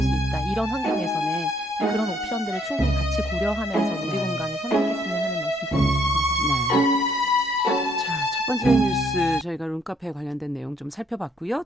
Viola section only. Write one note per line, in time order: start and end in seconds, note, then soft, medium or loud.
0.87 1.61 G#3 soft
0.87 1.61 D#4 soft
1.83 2.58 G#3 soft
1.83 2.57 D#4 soft
3.77 4.49 G#3 soft
3.77 4.49 C#4 soft
4.73 5.51 G#3 medium
4.73 5.51 C#4 soft
6.73 7.45 F#3 soft
6.73 7.45 C#4 soft
7.68 8.42 F#3 medium
7.68 8.42 C#4 medium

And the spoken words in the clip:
수 있다. 이런 환경에서는 그런 옵션들을 충분히 같이 고려하면서 놀이공간을 네. 선택했으면 하는 말씀 드리고 싶습니다. 네. 자, 첫 번째 뉴스 저희가 룸카페에 관련된 내용 좀 살펴봤고요.